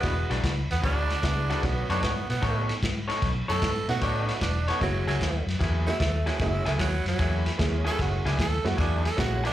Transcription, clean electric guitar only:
X:1
M:4/4
L:1/8
Q:"Swing" 1/4=151
K:Bmix
V:1 name="Clean electric guitar"
[E,G,=DF] [E,G,DF] z2 [E,G,DF] z2 [E,G,DF] | z [B,DAc] z2 [B,DAc] z2 [B,DAc] | z [B,DAc] z2 [B,DAc] z2 [B,DAc] | z [F,^A,EG] z2 [F,A,EG] z2 [F,A,EG] |
z [F,^A,EG] z2 [F,A,EG] z2 [F,A,EG] | z [F,^A,EG] z2 [F,A,EG] z2 [F,A,EG] |]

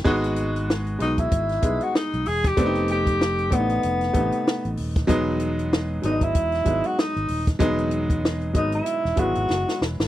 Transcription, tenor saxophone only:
X:1
M:4/4
L:1/16
Q:"Swing 16ths" 1/4=95
K:E
V:1 name="Tenor saxophone"
z6 D E4 F D2 G =G- | =G2 G4 B,8 z2 | z6 D E4 F D3 z | z6 D E3 F4 z2 |]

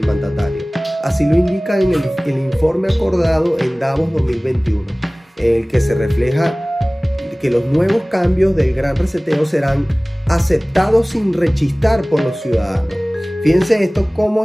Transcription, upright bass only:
X:1
M:4/4
L:1/16
Q:"Swing 16ths" 1/4=84
K:C#dor
V:1 name="Upright bass" clef=bass
C,,3 z3 F,,2 z2 B,,,2 z2 E,,2 | D,,3 z3 =G,,4- G,, B,,, z2 =D,,2 | C,,3 z3 =D,,4- D,, G,,, z2 F,,,2- | F,,,3 z3 G,,,4- G,,, C,, C,,2 =D,,2 |
C,,3 z3 F,,4- F,, B,,, z2 E,,2 |]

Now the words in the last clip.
mandatario. Así lo indica en el, el informe acordado en Davos 2021, en el que se refleja que los nuevos cambios del gran reseteo serán aceptado sin rechistar por los ciudadanos. Fíjense esto cómo